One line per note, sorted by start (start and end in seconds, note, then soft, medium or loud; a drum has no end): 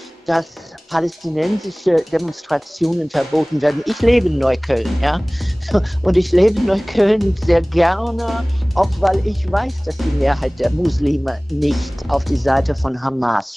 0.05 closed hi-hat soft
0.14 0.55 D2 loud
0.35 kick loud
0.35 open hi-hat medium
0.57 0.98 D2 medium
0.57 kick loud
0.78 closed hi-hat medium
0.90 shaker medium
0.99 2.27 D2 medium
1.12 shaker medium
1.21 open hi-hat medium
1.42 snare loud
1.64 closed hi-hat medium
1.76 kick medium
1.76 closed hi-hat soft
1.98 kick loud
1.98 shaker medium
2.07 open hi-hat medium
2.19 shaker medium
2.28 3.12 D2 loud
2.28 kick loud
2.49 closed hi-hat medium
2.62 kick medium
2.62 shaker medium
2.83 shaker medium
2.92 open hi-hat medium
3.14 3.57 D2 loud
3.14 snare loud
3.35 snare medium
3.35 closed hi-hat medium
3.48 closed hi-hat soft
3.69 clap medium
3.91 clap loud
4.00 5.27 D2 loud
4.00 kick loud
4.00 closed hi-hat medium
4.00 crash loud
4.21 closed hi-hat medium
4.42 closed hi-hat medium
4.64 open hi-hat medium
4.76 shaker medium
4.85 snare loud
4.85 closed hi-hat medium
5.07 closed hi-hat medium
5.19 kick medium
5.28 5.91 D2 loud
5.28 closed hi-hat medium
5.41 kick loud
5.41 shaker medium
5.50 open hi-hat loud
5.62 shaker soft
5.71 kick loud
5.71 closed hi-hat medium
5.92 6.55 D2 medium
5.92 closed hi-hat medium
6.05 kick medium
6.14 closed hi-hat medium
6.26 shaker medium
6.35 open hi-hat medium
6.48 shaker medium
6.57 7.19 A1 medium
6.57 snare loud
6.57 closed hi-hat medium
6.78 snare medium
6.78 closed hi-hat medium
7.00 closed hi-hat medium
7.21 7.41 D2 loud
7.21 kick loud
7.21 open hi-hat medium
7.21 shaker medium
7.42 8.32 D2 loud
7.42 kick loud
7.42 closed hi-hat medium
7.64 closed hi-hat medium
7.85 closed hi-hat medium
8.07 open hi-hat medium
8.19 shaker medium
8.28 snare loud
8.28 closed hi-hat medium
8.32 8.57 C#2 loud
8.49 closed hi-hat medium
8.57 8.70 C2 loud
8.62 kick medium
8.71 9.34 D2 loud
8.71 closed hi-hat medium
8.83 kick loud
8.83 shaker medium
8.92 open hi-hat medium
9.05 shaker soft
9.14 kick loud
9.14 closed hi-hat medium
9.35 9.98 D2 loud
9.35 closed hi-hat medium
9.48 kick medium
9.57 closed hi-hat medium
9.69 shaker medium
9.78 open hi-hat medium
9.90 shaker medium
9.99 10.41 C2 loud
9.99 snare loud
9.99 closed hi-hat medium
10.21 snare medium
10.21 closed hi-hat medium
10.42 10.84 A1 loud
10.42 closed hi-hat medium
10.64 kick loud
10.64 open hi-hat medium
10.64 shaker medium
10.85 12.12 D2 loud
10.85 kick loud
10.85 closed hi-hat medium
11.07 closed hi-hat medium
11.28 closed hi-hat medium
11.49 open hi-hat medium
11.62 shaker medium
11.71 snare loud
11.71 closed hi-hat medium
11.92 closed hi-hat soft
12.05 kick medium
12.14 12.77 D2 loud
12.14 closed hi-hat medium
12.26 kick loud
12.26 shaker medium
12.35 open hi-hat medium
12.48 shaker medium
12.57 kick loud
12.57 closed hi-hat medium
12.78 12.88 D2 loud
12.78 closed hi-hat soft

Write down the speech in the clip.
dass palästinensische Demonstrationen verboten werden. Ich lebe in Neukölln, ja, und ich lebe in Neukölln sehr gerne, auch weil ich weiß, dass die Mehrheit der Muslime nicht auf die Seite von Hamas